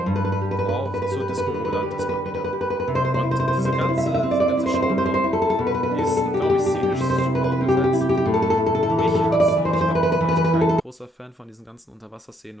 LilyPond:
\new Staff \with { instrumentName = "Nylon-string guitar" } { \time 4/4 \key c \major \tempo 4 = 90 << { r32 b'32 b'32 b'32 r32 b'32 b'32 b'32 r32 b'32 b'32 b'32 r32 b'32 b'32 b'32 r32 b'32 b'32 b'32 r32 b'32 b'32 b'32 r32 b'32 b'32 b'32 r32 b'32 b'32 b'32 | r32 c''32 c''32 c''32 r32 c''32 c''32 c''32 r32 c''32 c''32 c''32 r32 e''32 e''32 e''32 r32 d''32 d''32 d''32 r32 c''32 c''32 c''32 r32 c''32 c''32 c''32 r32 a'32 a'32 a'32 | r32 b'32 b'32 b'32 r32 a'32 a'32 a'32 r32 g'32 g'32 g'32 r32 g'32 g'32 g'32 r32 c''32 c''32 c''32 r32 b'32 b'32 b'32 r32 g'32 g'32 g'32 r32 g'32 g'32 g'32 | r32 a'32 a'32 a'32 r32 a'32 a'32 a'32 r32 a'32 a'32 a'32 r32 d''32 d''32 d''32 r32 c''32 c''32 c''32 r32 b'32 b'32 b'32 r32 b'32 b'32 b'32 r32 a'32 a'32 r32 | } \\ { g,8 g'4 g'8 d8 g'4 g'8 | c8 e'8 g8 e'8 c'8 e'8 g8 e'8 | b,8 d'8 b8 d'8 c8 e'8 c'8 e'8 | a,8 e'8 e8 e'8 e8 e'8 e8 e'8 | } >> }